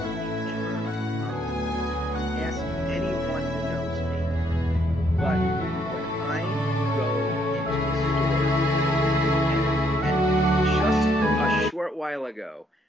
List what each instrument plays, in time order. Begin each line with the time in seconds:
Already playing: harp A2 C#4 E4
0.00 double bass section A1, cello section A2, timpani A2, viola section A3, violin section E4 E5, oboe E4, harp E5
0.04 french horn section E3 C#4, bassoon A3
0.45 viola section E3 C#4, violin section C#4 A4
0.86 viola section A3, violin section E4 F#5, oboe F#4
1.12 harp D3
1.17 harp D4
1.21 harp F#4
1.26 double bass section D2, cello section D2, viola section D3 B3, french horn section F#3 B3, bassoon B3, violin section D4 G#5, harp B4
1.30 oboe G#4
1.72 viola section F#3 D4, violin section B3 F#4
2.15 viola section D3 B3, violin section D4 F#5, oboe F#4
2.40 harp E3
2.45 harp C#4
2.50 harp E4
2.54 double bass section E1, cello section E2, viola section A3, bassoon C#4, harp A4, violin section E5
2.58 french horn section A3 C#4, violin section C#4 E4, oboe E4
3.00 viola section E3 C#4, violin section C#4 E4
3.44 viola section A3, violin section C#4 E4
3.70 harp E3
3.75 harp B3
3.79 harp E4
3.84 double bass section E1, cello section E2, timpani E2, viola section G#3, harp G#4
3.88 french horn section G#3 B3, violin section E4
3.95 timpani E2
4.03 timpani E2
4.11 timpani E2
4.19 timpani E2
4.27 timpani E2, viola section E3 B3
4.32 timpani E2, violin section B3 G#4
4.43 timpani E2
4.50 timpani E2
4.58 timpani E2
4.66 timpani E2
4.74 timpani E2, viola section G#3, violin section E4
4.83 timpani E2
4.91 timpani E2
4.99 timpani E2
5.08 timpani E2
5.18 double bass section A1, timpani A2, harp A2, cello section F#3, bassoon A3, violin section A3 A4, french horn section A3 C#4, viola section F#4, clarinet F#5, oboe F#5, flute section C#6
5.40 violin section C#4, harp C#4
5.61 cello section E3, violin section A3, viola section E4, harp E4, clarinet E5, oboe E5
5.83 violin section C#4, harp A4
6.03 violin section A3, harp C#5
6.24 violin section C#4, harp E5
6.43 cello section D3, violin section A3, viola section D4, oboe D5, clarinet D5, harp A5
6.65 violin section C#4, harp E5
6.84 cello section C#3, violin section A3, viola section C#4, oboe C#5, clarinet C#5, harp C#5
7.07 violin section C#4, harp E4
7.27 harp E3, violin section A3
7.48 violin section C#4, harp C#4
7.66 double bass section C#2, harp C#3, cello section E3, violin section A3 G#4, viola section E4, oboe E5, clarinet E5
7.88 violin section A3, harp C#4
8.07 violin section A3, harp E4
8.28 violin section A3, harp A4
8.47 violin section A3, harp C#5
8.66 violin section A3, harp E5
8.86 violin section A3, harp A5
9.05 violin section A3, harp E5
9.24 violin section A3, harp C#5
9.43 violin section A3, harp E4
9.62 violin section A3, harp A3
9.82 violin section A3, harp C#4
10.01 double bass section D2, harp D3, cello section F#3, french horn section A3 D4, violin section A3 F#4, bassoon A3, viola section F#4, oboe F#5, clarinet F#5, flute section D6
10.22 harp D4
10.42 harp A4
10.80 cello section A3, viola section A4, harp D5, oboe A5, clarinet A5
11.20 double bass section D#2, harp D#3, cello section G#3, violin section B3 B4, french horn section B3, viola section G#4, oboe G#5, clarinet G#5, flute section B5
11.42 harp A3
11.62 harp F#4